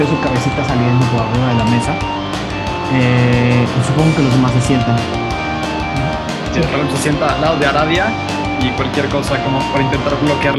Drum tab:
CC |x---x---x---x---|x---x---x---x---|----------------|x---x---x---x---|
SD |----o-------o---|----o-------o---|o-o-o-o-o-o-o-o-|----o-------o---|
BD |---o--o-o-----o-|o--o--o-o-----o-|o-------o-------|o-----o-o-o---o-|

CC |x---x---x---x---|x---x---x---x---|x---x---x---x---|x---x---x---x---|
SD |----o-------o---|----o-------o---|----o-------o---|----o-------o---|
BD |o-----o-o-o---o-|o-----o-o-o---o-|o-----o-o-o---o-|o-----o-o-o---o-|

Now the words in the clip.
ve su cabecita saliendo por arriba de la mesa. Eh, y supongo que los demás se sientan. Sí, Ram se sienta al lado de Aradia y cualquier cosa como para intentar bloquear